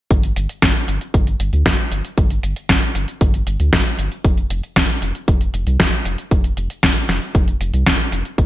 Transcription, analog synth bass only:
0, 0, Header, 1, 2, 480
1, 0, Start_track
1, 0, Tempo, 517241
1, 99, Time_signature, 4, 2, 24, 8
1, 7849, End_track
2, 0, Start_track
2, 0, Title_t, "Analog synth bass"
2, 0, Program_c, 0, 38
2, 98, Note_on_c, 0, 31, 97
2, 297, Note_off_c, 0, 31, 0
2, 338, Note_on_c, 0, 31, 86
2, 438, Note_off_c, 0, 31, 0
2, 579, Note_on_c, 0, 31, 102
2, 678, Note_off_c, 0, 31, 0
2, 817, Note_on_c, 0, 31, 81
2, 917, Note_off_c, 0, 31, 0
2, 1059, Note_on_c, 0, 31, 98
2, 1257, Note_off_c, 0, 31, 0
2, 1298, Note_on_c, 0, 31, 102
2, 1397, Note_off_c, 0, 31, 0
2, 1418, Note_on_c, 0, 38, 100
2, 1517, Note_off_c, 0, 38, 0
2, 1539, Note_on_c, 0, 31, 106
2, 1638, Note_off_c, 0, 31, 0
2, 1778, Note_on_c, 0, 31, 77
2, 1877, Note_off_c, 0, 31, 0
2, 2019, Note_on_c, 0, 31, 93
2, 2217, Note_off_c, 0, 31, 0
2, 2258, Note_on_c, 0, 31, 81
2, 2357, Note_off_c, 0, 31, 0
2, 2499, Note_on_c, 0, 31, 105
2, 2598, Note_off_c, 0, 31, 0
2, 2738, Note_on_c, 0, 31, 76
2, 2837, Note_off_c, 0, 31, 0
2, 2979, Note_on_c, 0, 31, 99
2, 3177, Note_off_c, 0, 31, 0
2, 3219, Note_on_c, 0, 31, 101
2, 3318, Note_off_c, 0, 31, 0
2, 3338, Note_on_c, 0, 38, 104
2, 3438, Note_off_c, 0, 38, 0
2, 3459, Note_on_c, 0, 31, 103
2, 3558, Note_off_c, 0, 31, 0
2, 3698, Note_on_c, 0, 31, 82
2, 3798, Note_off_c, 0, 31, 0
2, 3940, Note_on_c, 0, 29, 97
2, 4137, Note_off_c, 0, 29, 0
2, 4179, Note_on_c, 0, 29, 89
2, 4278, Note_off_c, 0, 29, 0
2, 4419, Note_on_c, 0, 29, 104
2, 4518, Note_off_c, 0, 29, 0
2, 4659, Note_on_c, 0, 29, 81
2, 4758, Note_off_c, 0, 29, 0
2, 4899, Note_on_c, 0, 29, 106
2, 5097, Note_off_c, 0, 29, 0
2, 5138, Note_on_c, 0, 29, 99
2, 5237, Note_off_c, 0, 29, 0
2, 5258, Note_on_c, 0, 36, 103
2, 5358, Note_off_c, 0, 36, 0
2, 5379, Note_on_c, 0, 29, 103
2, 5478, Note_off_c, 0, 29, 0
2, 5619, Note_on_c, 0, 29, 78
2, 5718, Note_off_c, 0, 29, 0
2, 5859, Note_on_c, 0, 29, 99
2, 6057, Note_off_c, 0, 29, 0
2, 6099, Note_on_c, 0, 29, 88
2, 6198, Note_off_c, 0, 29, 0
2, 6339, Note_on_c, 0, 29, 105
2, 6438, Note_off_c, 0, 29, 0
2, 6577, Note_on_c, 0, 29, 77
2, 6677, Note_off_c, 0, 29, 0
2, 6818, Note_on_c, 0, 29, 100
2, 7017, Note_off_c, 0, 29, 0
2, 7057, Note_on_c, 0, 29, 102
2, 7157, Note_off_c, 0, 29, 0
2, 7178, Note_on_c, 0, 36, 101
2, 7277, Note_off_c, 0, 36, 0
2, 7298, Note_on_c, 0, 29, 99
2, 7398, Note_off_c, 0, 29, 0
2, 7538, Note_on_c, 0, 29, 79
2, 7638, Note_off_c, 0, 29, 0
2, 7778, Note_on_c, 0, 31, 96
2, 7849, Note_off_c, 0, 31, 0
2, 7849, End_track
0, 0, End_of_file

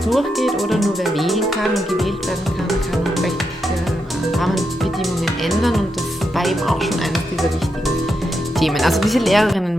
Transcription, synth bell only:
0, 0, Header, 1, 2, 480
1, 0, Start_track
1, 0, Key_signature, 1, "minor"
1, 0, Tempo, 468750
1, 122, Time_signature, 4, 2, 24, 8
1, 9754, End_track
2, 0, Start_track
2, 0, Title_t, "Synth bell"
2, 0, Program_c, 0, 98
2, 122, Note_on_c, 0, 62, 83
2, 187, Note_off_c, 0, 62, 0
2, 253, Note_on_c, 0, 64, 104
2, 289, Note_off_c, 0, 64, 0
2, 361, Note_on_c, 0, 64, 107
2, 427, Note_off_c, 0, 64, 0
2, 601, Note_on_c, 0, 64, 78
2, 628, Note_off_c, 0, 64, 0
2, 841, Note_on_c, 0, 64, 77
2, 885, Note_off_c, 0, 64, 0
2, 1080, Note_on_c, 0, 67, 83
2, 1107, Note_off_c, 0, 67, 0
2, 1322, Note_on_c, 0, 64, 74
2, 1348, Note_off_c, 0, 64, 0
2, 1561, Note_on_c, 0, 67, 84
2, 1588, Note_off_c, 0, 67, 0
2, 1694, Note_on_c, 0, 71, 99
2, 1748, Note_off_c, 0, 71, 0
2, 1802, Note_on_c, 0, 71, 75
2, 1846, Note_off_c, 0, 71, 0
2, 1934, Note_on_c, 0, 66, 103
2, 1988, Note_off_c, 0, 66, 0
2, 2042, Note_on_c, 0, 64, 94
2, 2107, Note_off_c, 0, 64, 0
2, 2281, Note_on_c, 0, 64, 77
2, 2308, Note_off_c, 0, 64, 0
2, 2521, Note_on_c, 0, 64, 81
2, 2565, Note_off_c, 0, 64, 0
2, 2761, Note_on_c, 0, 67, 81
2, 2788, Note_off_c, 0, 67, 0
2, 3000, Note_on_c, 0, 62, 86
2, 3067, Note_off_c, 0, 62, 0
2, 3131, Note_on_c, 0, 71, 77
2, 3169, Note_off_c, 0, 71, 0
2, 3239, Note_on_c, 0, 64, 104
2, 3306, Note_off_c, 0, 64, 0
2, 3481, Note_on_c, 0, 64, 81
2, 3508, Note_off_c, 0, 64, 0
2, 3720, Note_on_c, 0, 64, 73
2, 3765, Note_off_c, 0, 64, 0
2, 3961, Note_on_c, 0, 67, 80
2, 3988, Note_off_c, 0, 67, 0
2, 4201, Note_on_c, 0, 62, 80
2, 4267, Note_off_c, 0, 62, 0
2, 4332, Note_on_c, 0, 71, 79
2, 4369, Note_off_c, 0, 71, 0
2, 4441, Note_on_c, 0, 64, 99
2, 4507, Note_off_c, 0, 64, 0
2, 4681, Note_on_c, 0, 64, 79
2, 4708, Note_off_c, 0, 64, 0
2, 4922, Note_on_c, 0, 64, 84
2, 4966, Note_off_c, 0, 64, 0
2, 5162, Note_on_c, 0, 67, 75
2, 5188, Note_off_c, 0, 67, 0
2, 5402, Note_on_c, 0, 62, 82
2, 5468, Note_off_c, 0, 62, 0
2, 5534, Note_on_c, 0, 71, 77
2, 5570, Note_off_c, 0, 71, 0
2, 5642, Note_on_c, 0, 64, 104
2, 5707, Note_off_c, 0, 64, 0
2, 5883, Note_on_c, 0, 64, 79
2, 5909, Note_off_c, 0, 64, 0
2, 6123, Note_on_c, 0, 64, 83
2, 6166, Note_off_c, 0, 64, 0
2, 6363, Note_on_c, 0, 67, 84
2, 6389, Note_off_c, 0, 67, 0
2, 6602, Note_on_c, 0, 62, 80
2, 6667, Note_off_c, 0, 62, 0
2, 6734, Note_on_c, 0, 71, 75
2, 6770, Note_off_c, 0, 71, 0
2, 6842, Note_on_c, 0, 64, 104
2, 6907, Note_off_c, 0, 64, 0
2, 7081, Note_on_c, 0, 64, 76
2, 7108, Note_off_c, 0, 64, 0
2, 7322, Note_on_c, 0, 64, 84
2, 7366, Note_off_c, 0, 64, 0
2, 7562, Note_on_c, 0, 67, 76
2, 7588, Note_off_c, 0, 67, 0
2, 7803, Note_on_c, 0, 62, 82
2, 7868, Note_off_c, 0, 62, 0
2, 7934, Note_on_c, 0, 71, 79
2, 7970, Note_off_c, 0, 71, 0
2, 8042, Note_on_c, 0, 64, 111
2, 8108, Note_off_c, 0, 64, 0
2, 8282, Note_on_c, 0, 64, 84
2, 8308, Note_off_c, 0, 64, 0
2, 8522, Note_on_c, 0, 64, 76
2, 8566, Note_off_c, 0, 64, 0
2, 8762, Note_on_c, 0, 67, 87
2, 8788, Note_off_c, 0, 67, 0
2, 9002, Note_on_c, 0, 67, 77
2, 9046, Note_off_c, 0, 67, 0
2, 9241, Note_on_c, 0, 71, 86
2, 9285, Note_off_c, 0, 71, 0
2, 9374, Note_on_c, 0, 64, 75
2, 9428, Note_off_c, 0, 64, 0
2, 9482, Note_on_c, 0, 64, 72
2, 9526, Note_off_c, 0, 64, 0
2, 9722, Note_on_c, 0, 64, 102
2, 9754, Note_off_c, 0, 64, 0
2, 9754, End_track
0, 0, End_of_file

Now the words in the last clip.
durchgeht, oder nur wer wählen kann und gewählt werden kann, kann auch rechtliche ähm, Rahmenbedingungen ändern. Und das war eben auch schon eines dieser wichtigen Themen. Also diese Lehrerinnen